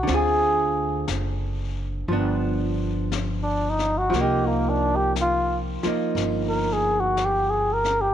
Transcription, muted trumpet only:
X:1
M:4/4
L:1/16
Q:"Swing" 1/4=59
K:Cm
V:1 name="Muted trumpet"
A4 z8 z D E _G | G B, D G F2 z3 B A _G =G A B G |]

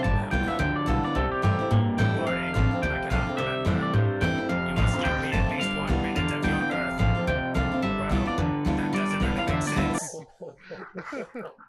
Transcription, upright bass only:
X:1
M:4/4
L:1/8
Q:"Swing" 1/4=216
K:Flyd
V:1 name="Upright bass" clef=bass
G,,, z C,, z D,, z B,,, z | C,, z G,, z A,, z A,, z | F,,, F,,, A,,, z D,, z B,,, z | C,, z F,, z A,, z E,, z |
F,,, F,,, A,,, z D,, z ^F,,, z | G,,, G,,, C,, z E,, z D,, z | F,,, F,,, A,,, z D,, z C,, z | G,,, G,,, C,, z E,, z D,, z |
G,,, G,,, C,, z E,, z D,, z |]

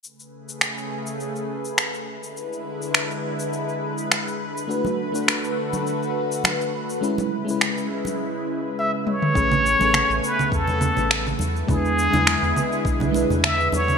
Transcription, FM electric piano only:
X:1
M:4/4
L:1/16
Q:"Swing 16ths" 1/4=103
K:A
V:1 name="FM electric piano"
z16 | z16 | [A,DFB]3 [A,DFB] z12 | [G,CEB]3 [G,CEB]4- [G,CEB] z8 |
[A,CGB]3 [A,CGB] z12 | [G,DEB]3 [G,DEB]6- [G,DEB] [G,DEB]6 |]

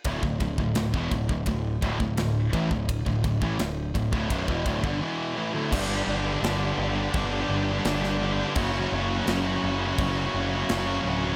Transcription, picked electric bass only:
X:1
M:4/4
L:1/16
Q:1/4=85
K:D
V:1 name="Picked electric bass" clef=bass
D,,, D,,, D,,, D,,, D,,, E,,, D,,, D,,, D,,,2 D,,, D,,, D,,,2 A,,, D,,,- | D,,, D,,, D,,, A,,, D,,,2 D,,, D,,, B,,,, E,,, D,,, G,,, z4 | [K:Glyd] G,,,2 G,,,2 G,,,2 G,,,2 G,,,2 G,,,2 G,,,4 | F,,,2 F,,,2 F,,,2 F,,,2 F,,,2 F,,,2 F,,,2 D,,,2 |]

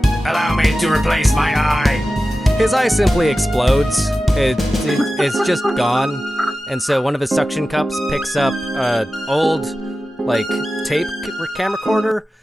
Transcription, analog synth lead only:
X:1
M:4/4
L:1/16
Q:1/4=99
K:Abmix
V:1 name="Analog synth lead"
a2 c'2 b4 a2 c'2 b4 | e2 g2 f4 e6 z2 | [K:Fm] a'2 f'4 e'2 f'6 z2 | z4 e'2 a'2 g'2 g'2 f'3 z |
z4 f'2 a'2 g'2 f'2 e'3 z |]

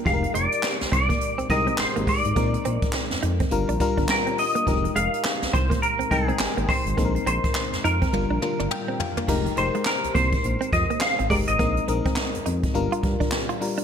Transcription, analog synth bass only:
X:1
M:4/4
L:1/16
Q:"Swing 16ths" 1/4=104
K:Fdor
V:1 name="Analog synth bass" clef=bass
F,,,2 F,,, z2 C,, C,,2 z C,, C,,2 A,,, A,,, z A,,, | B,,,2 B,,, z2 F,, F,,2 G,,, B,,, z G,,, z4 | F,,,2 F,,, z2 C,, C,,2 z C,, C,,2 A,,, A,,, z A,,, | B,,,2 B,,, z2 F,, F,,2 G,,, B,,, z G,,, z4 |
F,,,2 F,,, z2 C,, C,,2 B,,, z F,, z2 A,,, G,,, A,,, | B,,,2 B,,, z2 F,, F,,2 G,,, z G,, z4 z |]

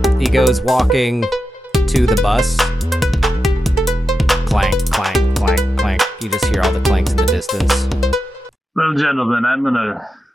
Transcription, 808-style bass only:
X:1
M:4/4
L:1/16
Q:1/4=141
K:Em
V:1 name="808-style bass" clef=bass
B,,,2 B,,,2 C,, z2 B,,, z8 | E,,,2 E,,,8 E,,2 E,,, E,,,2 B,,, | E,,,2 E,,,4- E,,, E,,,3 E,,,2 E,,,2 z2 | C,,2 C,,6 z4 C,, C,,3 |
C,,2 C,,2 _E,, z2 C,,3 C,,2 z4 |]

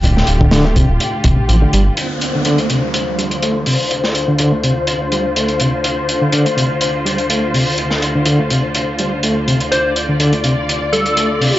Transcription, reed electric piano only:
X:1
M:4/4
L:1/16
Q:"Swing 16ths" 1/4=124
K:Dm
V:1 name="Reed electric piano" clef=bass
z3 D, D, A, C, z3 C, z F, D, G, z | z3 D, D, A, C, z3 G, z A,2 C, z | z3 D, D, A, C, z3 G, z A,2 C, z | z3 D, D, A, C, z3 G, z A,2 C, z |
z3 D, D, A, C, z3 G, z A,2 C, z | z3 D, D, A, C, z3 G, z A,2 C, z |]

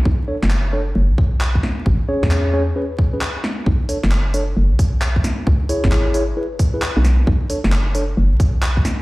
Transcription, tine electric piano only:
X:1
M:4/4
L:1/16
Q:"Swing 16ths" 1/4=133
K:Bdor
V:1 name="Tine electric piano"
z2 [DAc] z3 [DAc] z8 z | z2 [CGc]4 [CGc] z [CGB] z2 [CGB] z4 | z2 [DAc] z3 [DAc] z8 z | z2 [EGc]4 [EGc] z [EGB] z2 [EGB] z4 |
z2 [DAc] z3 [DAc] z8 z |]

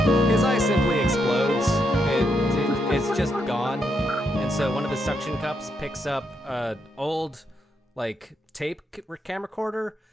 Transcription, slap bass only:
X:1
M:4/4
L:1/16
Q:"Swing 16ths" 1/4=112
K:Bbdor
V:1 name="Slap bass" clef=bass
B,,,3 z2 D,, z B,,, z4 A,,, z A,,, z | B,,,3 z2 B,,, z D,, z4 z B,,, z G,,, | A,,,3 z2 C,, z A,,, z4 G,,, z G,,, z | A,,,3 z2 A,,, z B,,, z4 z A,,, z G,,, |]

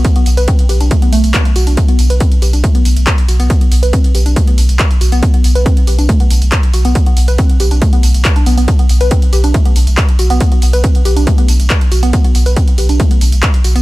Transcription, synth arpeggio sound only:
X:1
M:4/4
L:1/16
Q:1/4=139
K:Bphr
V:1 name="Synth arpeggio sound"
z B, z B C z G D A, B, A, z B, z F D | B, B, z B C z G D A, B, z4 F B, | B, B, z B C z G D A, B, z4 F B, | B, B, z B C z G D A, B, z4 F B, |
B, B, z B C z G D A, B, z3 D B, B, | B, B, z B C z G D A, B, z4 F B, | z B, z B C z G D A, B, z4 F B, | B, B, z B C z G D A, B, z4 F B, |]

